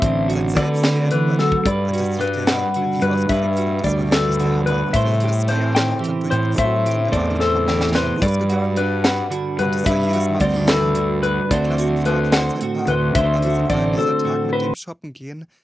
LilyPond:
<<
  \new Staff \with { instrumentName = "Clean electric guitar" } { \time 6/8 \key g \major \tempo 4. = 73 e''8 r8 d''4 b'8 a'8 | d''4 b'8 fis''4 b'8 | e''4 d''8 a'4 b'8 | e''4 c''8 g''4 c''8 |
e''4 d''8 a'4 b'8 | d''4 b'8 fis''4 b'8 | e''4 d''8 a'4 b'8 | d''4 b'8 fis''4 b'8 |
e''4 d''8 a'4 b'8 | }
  \new Staff \with { instrumentName = "Clean electric guitar" } { \time 6/8 \key g \major << { c'8 fis'8 b'2 | b'8 fis'8 d'8 b'8 fis'8 b'8 | b'8 fis'8 d'8 b'8 fis'8 b'8 | c''8 g'8 c'8 c''8 g'8 c''8 |
c''8 g'8 c'8 c''8 g'8 c''8 | b'8 fis'8 d'8 b'8 fis'8 b'8 | b'8 fis'8 c'16 d'16 b'8 fis'8 b'8 | <a c' fis' c''>8 fis'8 c'8 c''8 fis'8 c''8 |
c''8 fis'8 c'8 c''8 fis'8 c''8 | } \\ { d4 a8 d8 e8 fis8 | g,4 g4 d4 | g,4 g4 d4 | a,4 a4 e4 |
a,4 a4 e4 | g,4 g4 d4 | g,4 g4 d4 | d4 a4 a,4 |
d4 a4 a,4 | } >> }
  \new Staff \with { instrumentName = "Fingered electric bass" } { \clef bass \time 6/8 \key g \major a,,4 d2 | g,2 r8 g,8 | g,4 d,2 | a,2 r8 a,8 |
a,4 e,2 | g,2 r8 g,8 | g,4 d,2 | d,2 r8 d,8 |
d,4 a,,8 r4. | }
  \new DrumStaff \with { instrumentName = "Drums" } \drummode { \time 6/8 <hh bd>8 hh8 <hh bd>8 <hh sn>8 hh8 sn16 bd16 | <hh bd>8 hh8 hh8 <hh sn>8 hh8 hh8 | <hh bd>8 hh8 <hh bd>8 <hh sn>8 hh8 hh8 | <hh bd>8 hh8 hh8 <hh sn>8 hh8 hh8 |
<hh bd>8 hh8 <hh bd>8 sn8 sn16 sn16 sn8 | <hh bd>8 hh8 hh8 <hh sn>8 hh8 hh8 | <hh bd>8 hh8 <hh bd>8 <hh sn>8 hh8 hh8 | <hh bd>8 hh8 hh8 <hh sn>8 hh8 hh8 |
<hh bd>8 hh8 <hh bd>8 r4. | }
>>